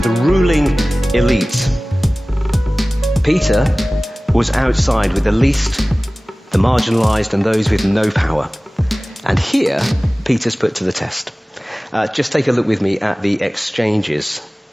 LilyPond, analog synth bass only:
\new Staff \with { instrumentName = "Analog synth bass" } { \clef bass \time 4/4 \key fis \dorian \tempo 4 = 120 r8 fis,,8. fis,,4 fis,,16 r8. fis,,16 r8 | gis,,16 r16 gis,,8. gis,,4~ gis,,16 r16 gis,,4 gis,,16 | r8 gis,,8. gis,,4 gis,,16 r16 fis,,16 gis,,16 r16 gis,,16 r16 | r1 |
r1 | r1 | r1 | }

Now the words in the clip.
the ruling elite. Peter was outside with the least, the marginalized and those with no power. And here, Peter's put to the test. Uh, just take a look with me at the exchanges